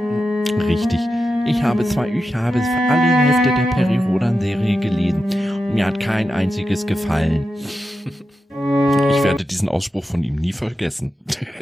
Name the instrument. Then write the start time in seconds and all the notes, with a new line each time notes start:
cello
0.00 G#3
0.82 A#3
1.68 G#3
2.52 B3
3.80 F#3
4.25 G3
5.26 G3
6.33 G#3
8.54 C#3 C#4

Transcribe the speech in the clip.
Richtig. Ich habe zwar, ich habe alle Hälfte der Peri Rodan Serie gelesen und mir hat kein einziges gefallen. Ich werde diesen Ausspruch von ihm nie vergessen.